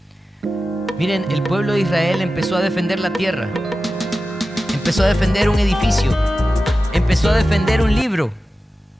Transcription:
0.43 D#3 G#3 D#4 F4 C5
0.89 cross-stick
1.27 C#3 C#4 E4
1.32 C5
1.37 F4
1.45 cross-stick
2.14 cross-stick
2.40 D#3 G#3 D#4 F4, cross-stick
2.45 C5
3.15 cross-stick
3.53 D#3 F3 G#3 F4 G#4, cross-stick
3.58 C#5
3.65 D#5
3.72 cross-stick
3.84 snare
4.00 snare
4.12 snare
4.41 snare
4.57 snare
4.69 snare
4.85 snare
4.95 G#1 C3 G#3 A#3 G4 A#4, kick, low conga, shaker
5.00 B4
5.06 C5
5.14 low bongo, shaker
5.25 low bongo, shaker
5.41 G#1 G#4, cross-stick, shaker
5.54 kick, high bongo, shaker
5.70 G4, shaker
5.82 G1 F4, low bongo, shaker
5.98 cross-stick, shaker
6.10 D#4, kick, low conga, shaker
6.26 shaker
6.38 A#1, low conga, shaker
6.56 low bongo, shaker
6.67 kick, cross-stick, clap, high bongo, shaker
6.84 shaker
6.95 A#1, cross-stick, shaker
7.12 kick, shaker
7.21 D#2 D#3 G3 C#4 F4 A#4, kick, low conga, shaker
7.26 G4
7.40 low bongo, shaker
7.51 low bongo, shaker
7.68 C#2 G4, cross-stick, shaker
7.80 kick, high bongo, shaker
7.96 F4, shaker

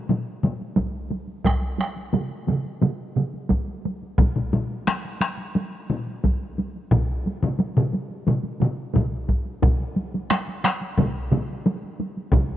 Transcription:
0.09 taiko low-mid, taiko high
0.43 taiko low-mid, taiko high
0.61 taiko high
0.77 taiko, taiko high
0.94 taiko high
1.10 taiko high
1.28 taiko high
1.45 taiko rim, taiko, taiko high
1.62 taiko high
1.79 taiko rim, taiko high
1.96 taiko high
2.13 taiko mid, taiko high
2.30 taiko high
2.47 taiko mid, taiko high
2.65 taiko high
2.82 taiko mid, taiko high
3.17 taiko mid, taiko high
3.34 taiko high
3.50 taiko, taiko high
3.68 taiko high
3.85 taiko high
4.02 taiko high
4.18 taiko, taiko low-mid, taiko high
4.36 taiko low-mid, taiko high
4.53 taiko low-mid, taiko high
4.70 taiko high
4.87 taiko rim, taiko high
5.05 taiko high
5.21 taiko rim, taiko high
5.38 taiko high
5.55 taiko high
5.90 taiko low-mid
6.07 taiko high
6.24 taiko, taiko high
6.41 taiko high
6.58 taiko high
6.76 taiko high
6.91 taiko, taiko low-mid, taiko mid, taiko high
7.10 taiko high
7.26 taiko high
7.43 taiko low-mid, taiko mid, taiko high
7.59 taiko high
7.77 taiko low-mid, taiko mid
7.93 taiko high
8.10 taiko high
8.27 taiko low-mid, taiko mid, taiko high
8.44 taiko high
8.60 taiko low-mid, taiko mid, taiko high
8.94 taiko, taiko low-mid, taiko mid, taiko high
9.11 taiko high
9.28 taiko, taiko high
9.45 taiko high
9.62 taiko, taiko low-mid, taiko mid, taiko high
9.80 taiko high
9.96 taiko high
10.14 taiko high
10.30 taiko rim, taiko high
10.48 taiko high
10.64 taiko rim, taiko high
10.81 taiko high
10.98 taiko, taiko low-mid, taiko mid, taiko high
11.16 taiko high
11.32 taiko low-mid, taiko mid, taiko high
11.50 taiko high
11.66 taiko high
11.83 taiko high
12.00 taiko high
12.17 taiko high
12.32 taiko, taiko low-mid, taiko mid, taiko high
12.50 taiko high

